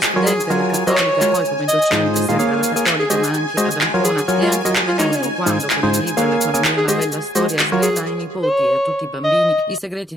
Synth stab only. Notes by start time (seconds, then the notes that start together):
0.16 F#3 F4 F#4 A#4 C#5
0.50 F#3 F4 F#4 A#4 C#5
0.87 F#3 F4 F#4 A#4 D#5
1.21 G#3 F4 F#4 A#4 C#5
1.92 G#2 G#3 D#4 F4 G#4 C5
2.29 A#2 G#3 D#4 F4 G#4 F5
2.39 A#3 G#4 A#4 C#5 F5
2.76 A#3 G#4 A#4 C#5 G#5
3.10 G#3 F#4 G#4 C5 D#5
3.57 G#3 F#4 G#4 C5 D#5
3.94 F#3 F4 F#4 A#4 C#5
4.28 F#3 F4 F#4 A#4 C#5
4.65 F#3 F4 F#4 A#4 D#5
4.99 G#3 F4 F#4 A#4 C#5
5.46 G#2 G#3 D#4 F4 G#4 C5
5.83 G#2 G#3 D#4 F4 G#4 C5
6.17 A#3 G#4 A#4 C#5 F5
6.54 A#3 G#4 A#4 C#5 G#5
6.88 G#3 F#4 G#4 C5 D#5
7.35 G#3 F#4 G#4 C5 D#5
7.72 F#3 F4 F#4 A#4 C#5